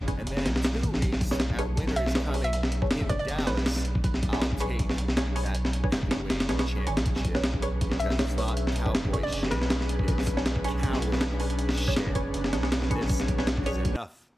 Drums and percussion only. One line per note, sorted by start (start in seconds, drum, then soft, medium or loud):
0.08 kick medium
0.08 closed hi-hat medium
0.27 closed hi-hat medium
0.37 snare soft
0.46 snare medium
0.46 closed hi-hat medium
0.56 snare medium
0.64 snare loud
0.64 closed hi-hat medium
0.75 snare soft
0.83 kick loud
0.83 closed hi-hat medium
0.94 snare soft
1.02 kick loud
1.02 closed hi-hat medium
1.12 snare soft
1.21 kick medium
1.21 closed hi-hat medium
1.31 snare soft
1.40 snare loud
1.40 closed hi-hat medium
1.50 kick loud
1.59 closed hi-hat medium
1.77 kick loud
1.77 closed hi-hat medium
1.87 snare soft
1.96 closed hi-hat medium
2.06 snare soft
2.15 snare loud
2.15 closed hi-hat medium
2.34 open hi-hat medium
2.44 closed hi-hat soft
2.53 closed hi-hat medium
2.63 snare soft
2.72 closed hi-hat medium
2.82 kick medium
2.91 snare loud
2.91 closed hi-hat medium
3.01 kick loud
3.09 kick loud
3.09 closed hi-hat medium
3.28 closed hi-hat medium
3.39 snare soft
3.47 snare medium
3.47 closed hi-hat medium
3.57 snare medium
3.66 snare loud
3.66 closed hi-hat medium
3.76 snare soft
3.85 closed hi-hat medium
3.95 kick medium
4.04 kick loud
4.04 closed hi-hat medium
4.14 snare soft
4.23 kick loud
4.23 closed hi-hat medium
4.33 snare medium
4.42 snare loud
4.42 closed hi-hat medium
4.52 kick loud
4.60 closed hi-hat medium
4.79 kick loud
4.79 closed hi-hat medium
4.89 snare soft
4.98 closed hi-hat medium
5.08 snare soft
5.17 snare loud
5.17 closed hi-hat medium
5.36 open hi-hat medium
5.46 closed hi-hat soft
5.55 closed hi-hat medium
5.65 snare soft
5.73 closed hi-hat medium
5.84 kick medium
5.92 snare loud
5.92 closed hi-hat medium
6.03 kick loud
6.11 snare loud
6.11 closed hi-hat medium
6.30 snare loud
6.30 closed hi-hat medium
6.40 snare loud
6.40 closed hi-hat medium
6.49 snare loud
6.49 closed hi-hat medium
6.59 snare loud
6.59 closed hi-hat medium
6.87 closed hi-hat medium
6.97 snare loud
6.97 closed hi-hat medium
7.06 kick loud
7.06 closed hi-hat medium
7.16 snare soft
7.25 kick loud
7.25 closed hi-hat medium
7.35 snare medium
7.44 snare loud
7.44 closed hi-hat medium
7.54 kick loud
7.62 closed hi-hat medium
7.81 kick loud
7.81 closed hi-hat medium
7.92 snare soft
8.00 closed hi-hat medium
8.10 snare soft
8.19 snare loud
8.19 closed hi-hat medium
8.38 open hi-hat medium
8.48 closed hi-hat soft
8.57 closed hi-hat medium
8.67 snare soft
8.76 closed hi-hat medium
8.86 kick loud
8.95 snare loud
8.95 closed hi-hat medium
9.05 kick loud
9.14 kick loud
9.14 closed hi-hat medium
9.32 closed hi-hat medium
9.43 snare soft
9.51 snare medium
9.51 closed hi-hat medium
9.61 snare medium
9.70 snare loud
9.70 closed hi-hat medium
9.81 snare soft
9.89 closed hi-hat medium
9.99 kick medium
10.08 kick loud
10.08 closed hi-hat medium
10.18 snare soft
10.27 kick medium
10.27 closed hi-hat medium
10.37 snare medium
10.46 snare loud
10.46 closed hi-hat medium
10.56 kick loud
10.64 closed hi-hat medium
10.83 kick loud
10.83 closed hi-hat medium
10.93 snare soft
11.02 closed hi-hat medium
11.12 snare soft
11.21 snare loud
11.21 closed hi-hat medium
11.40 open hi-hat medium
11.50 closed hi-hat soft
11.59 closed hi-hat medium
11.69 snare soft
11.78 closed hi-hat medium
11.88 kick loud
11.96 snare loud
11.96 closed hi-hat medium
12.07 kick loud
12.15 kick loud
12.15 closed hi-hat medium
12.34 closed hi-hat medium
12.44 snare soft
12.53 snare medium
12.53 closed hi-hat medium
12.63 snare soft
12.72 snare loud
12.72 closed hi-hat medium
12.82 snare soft
12.91 kick loud
12.91 closed hi-hat medium
13.01 snare soft
13.09 kick loud
13.09 closed hi-hat medium
13.20 snare soft
13.28 kick medium
13.28 closed hi-hat medium
13.38 snare soft
13.47 snare loud
13.47 closed hi-hat medium
13.57 kick loud
13.66 closed hi-hat medium
13.85 kick loud
13.85 closed hi-hat medium